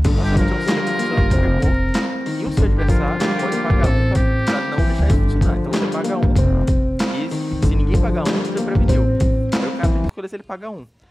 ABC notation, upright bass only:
X:1
M:4/4
L:1/16
Q:"Swing 16ths" 1/4=95
K:Gm
V:1 name="Upright bass" clef=bass
G,,,3 z4 G,,, F,,,2 F,,,2 z3 D,, | G,,,3 z4 G,,, A,,,2 A,,,2 z3 D,, | G,,,3 z4 G,,, F,,,2 F,,,2 z3 D,, | G,,,3 z4 G,,, A,,,2 A,,,2 z3 D,, |]